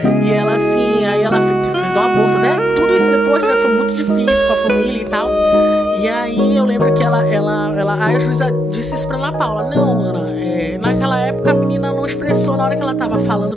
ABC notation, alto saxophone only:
X:1
M:4/4
L:1/8
Q:"Swing 16ths" 1/4=71
K:C#dor
V:1 name="Alto saxophone"
G3 F F2 A2 | A z c B d3 z | z8 | z8 |]